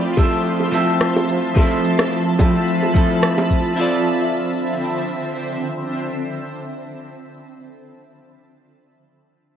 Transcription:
0.00 0.14 F3 medium
0.00 3.75 F3 medium
0.00 0.14 A3 medium
0.00 0.15 C4 medium
0.00 0.15 E4 medium
0.00 0.15 A4 loud
0.00 3.74 E5 medium
0.00 3.74 A5 medium
0.00 1.54 C6 medium
0.17 0.70 F3 medium
0.17 0.70 A3 medium
0.17 0.70 C4 medium
0.17 0.70 E4 medium
0.17 0.71 A4 medium
0.17 kick medium
0.17 high bongo medium
0.17 shaker medium
0.33 shaker soft
0.46 shaker soft
0.60 high bongo soft
0.72 1.53 F3 medium
0.72 1.53 A3 medium
0.72 1.53 C4 medium
0.72 1.54 E4 medium
0.72 1.54 A4 medium
0.72 shaker medium
0.89 shaker soft
1.01 cross-stick medium
1.01 shaker soft
1.16 high bongo medium
1.16 shaker soft
1.29 shaker medium
1.44 shaker soft
1.55 2.36 F3 medium
1.55 2.36 A3 medium
1.55 2.37 C4 medium
1.55 2.37 E4 medium
1.55 2.38 A4 medium
1.55 3.76 B5 medium
1.55 kick loud
1.55 high bongo medium
1.55 shaker soft
1.72 shaker soft
1.84 shaker medium
1.99 cross-stick medium
1.99 high bongo medium
1.99 shaker soft
2.12 shaker soft
2.39 2.92 F3 medium
2.39 2.92 A3 medium
2.39 2.92 C4 medium
2.39 2.93 E4 medium
2.39 2.93 A4 medium
2.39 kick medium
2.39 high bongo medium
2.39 shaker medium
2.55 shaker soft
2.68 shaker soft
2.83 high bongo medium
2.83 shaker soft
2.94 3.75 F3 medium
2.94 3.75 A3 medium
2.94 3.75 C4 medium
2.94 3.76 E4 medium
2.94 3.76 A4 medium
2.94 kick medium
2.94 shaker medium
3.11 shaker soft
3.23 cross-stick medium
3.23 shaker soft
3.38 high bongo medium
3.38 shaker soft
3.51 kick soft
3.51 shaker medium
3.66 shaker soft
3.76 6.77 D3 medium
3.76 7.45 C4 medium
3.76 6.77 C4 medium
3.76 3.81 E4 medium
3.76 7.47 F4 medium
3.76 6.77 E5 medium
3.80 7.47 A4 medium
3.80 7.48 D5 medium

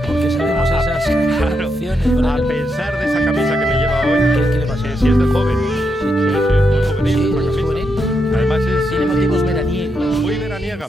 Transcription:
0.00 0.39 D5 medium
0.07 0.33 E2 medium
0.07 0.28 D4 medium
0.39 0.82 G4 medium
0.39 1.07 E5 medium
0.56 0.82 E1 medium
1.05 1.32 D2 medium
1.05 1.27 D4 medium
1.05 1.41 D5 medium
1.39 1.78 D2 medium
1.39 1.81 A4 medium
1.39 1.72 C5 medium
1.89 2.28 E1 medium
2.05 2.26 B3 medium
2.05 2.74 B4 medium
2.38 2.87 D2 medium
2.38 2.79 B4 medium
2.72 3.39 D5 medium
2.87 3.00 B1 medium
3.03 3.24 D4 medium
3.20 3.59 D2 medium
3.36 3.78 G4 medium
3.36 4.05 E5 medium
3.69 3.96 E1 medium
4.03 4.23 D4 medium
4.03 4.37 D5 medium
4.18 4.58 B1 medium
4.36 4.77 A4 medium
4.36 4.69 B4 medium
4.68 4.95 A1 medium
5.00 5.40 G1 medium
5.00 5.22 B3 medium
5.00 5.70 G4 medium
5.34 5.76 B4 medium
5.51 5.77 D2 medium
5.69 6.37 A4 medium
6.00 6.26 G2 medium
6.00 6.21 D4 medium
6.34 6.75 G4 medium
6.34 6.93 B4 medium
6.50 6.76 G1 medium
6.92 7.03 A4 medium
6.99 7.25 E1 medium
6.99 7.20 D4 medium
6.99 7.99 G4 medium
7.31 7.71 E1 medium
7.31 7.74 A4 medium
7.81 7.94 A1 medium
7.97 8.24 D2 medium
7.97 8.18 A3 medium
7.97 10.26 A4 medium
8.31 8.80 C2 medium
8.31 8.72 A4 medium
8.80 8.93 A1 medium
8.97 9.17 D4 medium
9.13 9.52 C2 medium
9.29 9.71 F4 medium
9.62 9.88 D2 medium
9.95 10.16 D4 medium
10.11 10.51 A1 medium
10.29 10.70 A4 medium
10.61 10.81 G2 medium

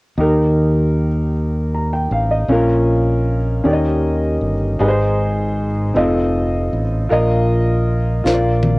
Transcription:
0.18 2.06 D#2 medium
0.18 1.31 D#3 soft
0.18 1.05 D#4 medium
0.18 1.06 G4 medium
0.18 1.07 A#4 medium
1.74 1.92 A#5 soft
1.93 2.11 G5 soft
2.11 2.46 A1 medium
2.11 2.30 F5 soft
2.31 2.67 D#5 soft
2.48 3.60 A#1 medium
2.48 3.61 A#2 soft
2.48 3.36 C#4 medium
2.48 3.37 F4 medium
2.48 3.37 A#4 medium
3.64 4.37 D#2 medium
3.64 4.76 D#3 medium
3.64 4.51 C#4 medium
3.64 4.51 D#4 medium
3.64 4.52 G4 soft
3.64 4.52 A#4 medium
3.64 3.72 D5 medium
3.73 4.56 D#5 medium
4.41 4.76 G1 medium
4.79 5.91 G#1 medium
4.79 5.91 G#2 medium
4.79 5.66 D#4 medium
4.79 5.67 G#4 medium
4.79 4.87 B4 medium
4.88 5.71 C5 medium
5.94 6.68 F1 medium
5.94 6.81 C4 medium
5.94 6.82 D#4 medium
5.94 6.82 F4 medium
5.94 6.82 A4 medium
5.94 6.82 D#5 medium
6.73 7.07 A1 medium
7.09 8.21 A#1 medium
7.09 8.21 A#2 medium
7.09 7.96 F4 medium
7.09 7.97 A#4 medium
7.09 7.98 D#5 medium
8.24 8.78 A#1 medium
8.24 8.78 A#2 medium
8.24 8.78 F4 medium
8.24 8.78 A#4 medium
8.24 8.32 C5 medium
8.24 snare soft
8.34 8.78 D5 medium
8.63 high tom medium

